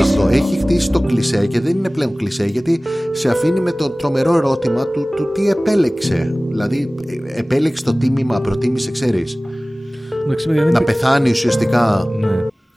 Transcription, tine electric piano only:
0, 0, Header, 1, 2, 480
1, 0, Start_track
1, 0, Tempo, 909091
1, 557, Time_signature, 4, 2, 24, 8
1, 6601, End_track
2, 0, Start_track
2, 0, Title_t, "Tine electric piano"
2, 0, Program_c, 0, 4
2, 0, Control_c, 0, 64, 127
2, 0, Note_on_c, 0, 55, 80
2, 0, Note_on_c, 0, 60, 73
2, 0, Note_on_c, 0, 62, 82
2, 0, Note_on_c, 0, 64, 69
2, 0, Note_on_c, 0, 71, 92
2, 1, Note_off_c, 0, 62, 0
2, 1, Note_on_c, 0, 62, 74
2, 7, Note_off_c, 0, 64, 0
2, 7, Note_on_c, 0, 64, 73
2, 13, Note_on_c, 0, 73, 68
2, 48, Note_on_c, 0, 74, 86
2, 396, Note_off_c, 0, 55, 0
2, 400, Note_off_c, 0, 60, 0
2, 403, Note_off_c, 0, 62, 0
2, 406, Note_off_c, 0, 64, 0
2, 426, Note_off_c, 0, 74, 0
2, 550, Note_on_c, 0, 67, 74
2, 554, Note_on_c, 0, 48, 49
2, 558, Note_on_c, 0, 52, 42
2, 562, Note_on_c, 0, 59, 58
2, 564, Note_off_c, 0, 71, 0
2, 564, Control_c, 0, 64, 0
2, 565, Note_off_c, 0, 73, 0
2, 646, Control_c, 0, 64, 127
2, 902, Note_off_c, 0, 48, 0
2, 904, Note_off_c, 0, 52, 0
2, 906, Note_off_c, 0, 59, 0
2, 1509, Note_on_c, 0, 69, 93
2, 1542, Note_off_c, 0, 67, 0
2, 1618, Note_off_c, 0, 69, 0
2, 1749, Note_on_c, 0, 71, 90
2, 2231, Note_on_c, 0, 72, 83
2, 2247, Note_off_c, 0, 71, 0
2, 2433, Note_off_c, 0, 72, 0
2, 2441, Note_on_c, 0, 71, 60
2, 2464, Note_on_c, 0, 69, 88
2, 2472, Note_off_c, 0, 71, 0
2, 2693, Note_off_c, 0, 69, 0
2, 2708, Note_on_c, 0, 67, 85
2, 2944, Note_on_c, 0, 64, 69
2, 2959, Note_off_c, 0, 67, 0
2, 3186, Note_on_c, 0, 48, 47
2, 3190, Note_on_c, 0, 52, 49
2, 3192, Note_on_c, 0, 59, 60
2, 3649, Note_off_c, 0, 64, 0
2, 4130, Note_off_c, 0, 48, 0
2, 4132, Note_off_c, 0, 52, 0
2, 4133, Note_off_c, 0, 59, 0
2, 4154, Note_on_c, 0, 46, 46
2, 4158, Note_on_c, 0, 50, 46
2, 4161, Note_on_c, 0, 58, 60
2, 4163, Control_c, 0, 64, 0
2, 4263, Control_c, 0, 64, 127
2, 4393, Note_on_c, 0, 67, 81
2, 5343, Note_on_c, 0, 69, 90
2, 5384, Note_off_c, 0, 67, 0
2, 5454, Note_off_c, 0, 69, 0
2, 5585, Note_on_c, 0, 70, 95
2, 6050, Note_off_c, 0, 70, 0
2, 6054, Note_off_c, 0, 46, 0
2, 6056, Note_off_c, 0, 50, 0
2, 6058, Note_off_c, 0, 58, 0
2, 6063, Note_on_c, 0, 72, 98
2, 6078, Note_on_c, 0, 46, 49
2, 6081, Note_on_c, 0, 50, 46
2, 6083, Note_on_c, 0, 57, 53
2, 6461, Note_on_c, 0, 69, 88
2, 6478, Note_off_c, 0, 72, 0
2, 6601, Note_off_c, 0, 46, 0
2, 6601, Note_off_c, 0, 50, 0
2, 6601, Note_off_c, 0, 57, 0
2, 6601, Note_off_c, 0, 69, 0
2, 6601, End_track
0, 0, End_of_file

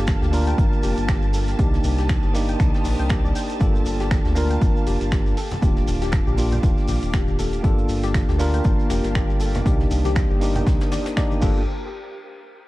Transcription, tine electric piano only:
0, 0, Header, 1, 2, 480
1, 0, Start_track
1, 0, Key_signature, -2, "minor"
1, 0, Tempo, 504202
1, 1514, Time_signature, 4, 2, 24, 8
1, 12068, End_track
2, 0, Start_track
2, 0, Title_t, "Tine electric piano"
2, 0, Program_c, 0, 4
2, 0, Note_on_c, 0, 58, 80
2, 0, Note_on_c, 0, 62, 78
2, 0, Note_on_c, 0, 65, 75
2, 0, Note_on_c, 0, 69, 97
2, 283, Note_off_c, 0, 58, 0
2, 287, Note_off_c, 0, 62, 0
2, 291, Note_off_c, 0, 65, 0
2, 295, Note_off_c, 0, 69, 0
2, 302, Note_on_c, 0, 58, 97
2, 310, Note_on_c, 0, 62, 91
2, 317, Note_on_c, 0, 65, 90
2, 325, Note_on_c, 0, 70, 107
2, 1483, Note_off_c, 0, 58, 0
2, 1487, Note_off_c, 0, 62, 0
2, 1491, Note_off_c, 0, 65, 0
2, 1494, Note_off_c, 0, 70, 0
2, 1502, Note_on_c, 0, 58, 81
2, 1510, Note_on_c, 0, 62, 72
2, 1518, Note_on_c, 0, 63, 76
2, 1525, Note_on_c, 0, 67, 91
2, 2203, Note_off_c, 0, 58, 0
2, 2207, Note_off_c, 0, 62, 0
2, 2211, Note_off_c, 0, 63, 0
2, 2214, Note_off_c, 0, 67, 0
2, 2223, Note_on_c, 0, 58, 90
2, 2230, Note_on_c, 0, 62, 79
2, 2238, Note_on_c, 0, 63, 85
2, 2246, Note_on_c, 0, 67, 97
2, 3403, Note_off_c, 0, 58, 0
2, 3407, Note_off_c, 0, 62, 0
2, 3411, Note_off_c, 0, 63, 0
2, 3415, Note_off_c, 0, 67, 0
2, 3423, Note_on_c, 0, 58, 80
2, 3430, Note_on_c, 0, 62, 77
2, 3438, Note_on_c, 0, 65, 75
2, 3445, Note_on_c, 0, 69, 93
2, 4123, Note_off_c, 0, 58, 0
2, 4127, Note_off_c, 0, 62, 0
2, 4131, Note_off_c, 0, 65, 0
2, 4135, Note_off_c, 0, 69, 0
2, 4143, Note_on_c, 0, 58, 101
2, 4150, Note_on_c, 0, 62, 93
2, 4158, Note_on_c, 0, 65, 91
2, 4165, Note_on_c, 0, 70, 109
2, 5096, Note_off_c, 0, 58, 0
2, 5100, Note_off_c, 0, 62, 0
2, 5103, Note_off_c, 0, 65, 0
2, 5107, Note_off_c, 0, 70, 0
2, 5343, Note_on_c, 0, 58, 82
2, 5350, Note_on_c, 0, 62, 74
2, 5358, Note_on_c, 0, 65, 77
2, 5365, Note_on_c, 0, 67, 94
2, 6043, Note_off_c, 0, 58, 0
2, 6047, Note_off_c, 0, 62, 0
2, 6051, Note_off_c, 0, 65, 0
2, 6055, Note_off_c, 0, 67, 0
2, 6063, Note_on_c, 0, 58, 88
2, 6070, Note_on_c, 0, 62, 79
2, 6078, Note_on_c, 0, 65, 83
2, 6085, Note_on_c, 0, 67, 93
2, 7243, Note_off_c, 0, 58, 0
2, 7247, Note_off_c, 0, 62, 0
2, 7251, Note_off_c, 0, 65, 0
2, 7255, Note_off_c, 0, 67, 0
2, 7263, Note_on_c, 0, 58, 84
2, 7270, Note_on_c, 0, 62, 77
2, 7278, Note_on_c, 0, 65, 74
2, 7286, Note_on_c, 0, 69, 98
2, 7963, Note_off_c, 0, 58, 0
2, 7967, Note_off_c, 0, 62, 0
2, 7971, Note_off_c, 0, 65, 0
2, 7975, Note_off_c, 0, 69, 0
2, 7983, Note_on_c, 0, 58, 98
2, 7990, Note_on_c, 0, 62, 93
2, 7998, Note_on_c, 0, 65, 91
2, 8005, Note_on_c, 0, 70, 110
2, 9163, Note_off_c, 0, 58, 0
2, 9167, Note_off_c, 0, 62, 0
2, 9171, Note_off_c, 0, 65, 0
2, 9175, Note_off_c, 0, 70, 0
2, 9183, Note_on_c, 0, 58, 88
2, 9190, Note_on_c, 0, 62, 75
2, 9198, Note_on_c, 0, 63, 78
2, 9205, Note_on_c, 0, 67, 92
2, 9883, Note_off_c, 0, 58, 0
2, 9887, Note_off_c, 0, 62, 0
2, 9891, Note_off_c, 0, 63, 0
2, 9895, Note_off_c, 0, 67, 0
2, 9903, Note_on_c, 0, 58, 86
2, 9910, Note_on_c, 0, 62, 85
2, 9918, Note_on_c, 0, 63, 80
2, 9925, Note_on_c, 0, 67, 95
2, 10607, Note_off_c, 0, 58, 0
2, 10611, Note_off_c, 0, 62, 0
2, 10615, Note_off_c, 0, 63, 0
2, 10619, Note_off_c, 0, 67, 0
2, 10628, Note_on_c, 0, 58, 95
2, 10632, Note_on_c, 0, 62, 90
2, 10636, Note_on_c, 0, 63, 85
2, 10640, Note_on_c, 0, 67, 103
2, 10845, Note_off_c, 0, 58, 0
2, 10857, Note_off_c, 0, 62, 0
2, 10857, Note_on_c, 0, 58, 88
2, 10868, Note_on_c, 0, 62, 82
2, 10875, Note_off_c, 0, 63, 0
2, 10877, Note_off_c, 0, 67, 0
2, 10879, Note_on_c, 0, 65, 82
2, 10891, Note_on_c, 0, 69, 97
2, 11049, Note_off_c, 0, 58, 0
2, 11055, Note_off_c, 0, 62, 0
2, 11061, Note_off_c, 0, 65, 0
2, 11067, Note_off_c, 0, 69, 0
2, 12068, End_track
0, 0, End_of_file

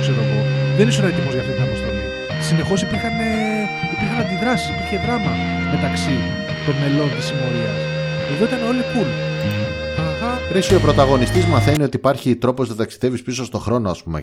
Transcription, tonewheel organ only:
0, 0, Header, 1, 2, 480
1, 0, Start_track
1, 0, Tempo, 1050788
1, 1050, Time_signature, 4, 2, 24, 8
1, 5375, End_track
2, 0, Start_track
2, 0, Title_t, "Tonewheel organ"
2, 0, Program_c, 0, 16
2, 0, Note_on_c, 0, 48, 69
2, 0, Note_on_c, 0, 55, 62
2, 0, Note_on_c, 0, 63, 72
2, 1028, Note_off_c, 0, 55, 0
2, 1029, Note_off_c, 0, 48, 0
2, 1030, Note_off_c, 0, 63, 0
2, 1059, Note_on_c, 0, 58, 64
2, 1059, Note_on_c, 0, 65, 78
2, 1060, Note_on_c, 0, 51, 72
2, 2955, Note_off_c, 0, 58, 0
2, 2973, Note_on_c, 0, 56, 68
2, 4875, Note_off_c, 0, 51, 0
2, 4875, Note_off_c, 0, 65, 0
2, 4887, Note_on_c, 0, 63, 66
2, 4889, Note_on_c, 0, 70, 71
2, 5375, Note_off_c, 0, 56, 0
2, 5375, Note_off_c, 0, 63, 0
2, 5375, Note_off_c, 0, 70, 0
2, 5375, End_track
0, 0, End_of_file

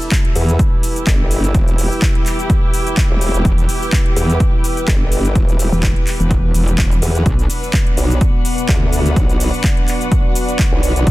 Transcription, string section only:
0, 0, Header, 1, 2, 480
1, 0, Start_track
1, 0, Key_signature, 1, "minor"
1, 0, Tempo, 476190
1, 1557, Time_signature, 4, 2, 24, 8
1, 11192, End_track
2, 0, Start_track
2, 0, Title_t, "String section"
2, 0, Program_c, 0, 48
2, 0, Note_on_c, 0, 62, 91
2, 0, Note_on_c, 0, 64, 99
2, 0, Note_on_c, 0, 67, 97
2, 0, Note_on_c, 0, 69, 80
2, 0, Note_on_c, 0, 76, 87
2, 69, Note_on_c, 0, 71, 92
2, 349, Note_off_c, 0, 62, 0
2, 425, Note_off_c, 0, 76, 0
2, 901, Note_on_c, 0, 79, 81
2, 1165, Note_off_c, 0, 69, 0
2, 7316, Note_on_c, 0, 62, 80
2, 7317, Note_off_c, 0, 79, 0
2, 7318, Note_off_c, 0, 67, 0
2, 7545, Note_on_c, 0, 78, 87
2, 7746, Note_on_c, 0, 66, 82
2, 7932, Note_off_c, 0, 64, 0
2, 11192, Note_off_c, 0, 62, 0
2, 11192, Note_off_c, 0, 66, 0
2, 11192, Note_off_c, 0, 71, 0
2, 11192, Note_off_c, 0, 78, 0
2, 11192, End_track
0, 0, End_of_file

